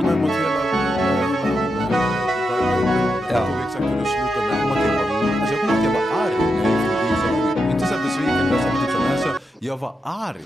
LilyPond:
<<
  \new Staff \with { instrumentName = "Bandoneon" } { \time 4/4 \key b \mixolydian \tempo 4 = 128 << { r8 e''4 fis''8 e''8 dis''16 cis''16 dis''16 e''8 fis''16 | dis''8. e''8. dis''8 cis''8. dis''16 b'8. r16 | r8 dis''4 fis''8 e''8 dis''16 cis''16 dis''16 e''16 dis''8 | cis''8 b'4 a'8 cis''4. r8 |
r8 dis''4 fis''8 e''8 dis''16 cis''8. dis''16 cis''16 | } \\ { r8 <a' cis''>4. <a' cis''>2 | <fis' b'>8. b'4~ b'16 fis'4 <dis' fis'>4 | r8 gis'4. gis'2 | <e' a'>8 e'4. <e' a'>2 |
r8 fis'4. cis''8. fis'4~ fis'16 | } >> }
  \new Staff \with { instrumentName = "Cello" } { \time 4/4 \key b \mixolydian dis'4 cis'2. | fis'2.~ fis'8 r8 | gis'1 | a'4 fis'2 e'8 dis'8 |
cis'1 | }
  \new Staff \with { instrumentName = "String section" } { \time 4/4 \key b \mixolydian <a cis' fis'>8 r4 <a cis' fis'>8 <a cis' fis'>8 r8 <a cis' fis'>8 r8 | <b dis' fis'>8 r4 <b dis' fis'>8 <b dis' fis'>8 r8 <b dis' fis'>8 r8 | <cis' dis' e'>8 r4 <cis' dis' e'>8 <cis' dis' e'>8 r8 <cis' dis' e'>8 r8 | <a cis' e'>8 r4 <a cis' e'>8 <a cis' e'>8 r8 <a cis' e'>8 r8 |
<b cis' dis'>8 r4 <b cis' dis'>8 <b cis' dis'>8 r8 <b cis' dis'>8 r8 | }
  \new Staff \with { instrumentName = "Grand piano" } { \clef bass \time 4/4 \key b \mixolydian <fis, cis fis a fis'>8 r4 <cis, cis fis a fis'>8 <fis, cis fis a fis'>8 r8 <cis, cis fis a fis'>8 r32 gis,,32 a,,32 ais,,32 | <b,, b, dis fis b fis'>8 r4 <fis,, fis, dis fis b fis'>8 <b,, b, dis fis b fis'>8 r8 <fis,, fis, dis fis b fis'>8 r8 | <cis, cis e gis dis'>8 r4 <gis,, gis, cis e gis dis'>8 <cis, cis e gis dis'>8 r8 <gis,, gis, cis e gis dis'>8 r8 | <a,, a, cis e a e'>8 r4 <e,, e, cis e a e'>8 <a,, a, cis e a e'>8 r8 <e,, e, cis e a e'>8 r8 |
<b,, b, cis fis b dis'>8 r4 <fis,, fis, cis fis b dis'>8 <b,, b, cis fis b dis'>8 r8 <fis,, fis, cis fis b dis'>8 r8 | }
>>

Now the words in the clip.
men mot hela, med hela han, uh, the bad guy duden. Jag Ja. kommer inte ihåg exakt hur den slutade men jag kommer att jag var, alltså jag kommer att jag var arg när jag gick från biosalongen. Inte så besviken, ledsen eller typ så här, det här så, jag var arg.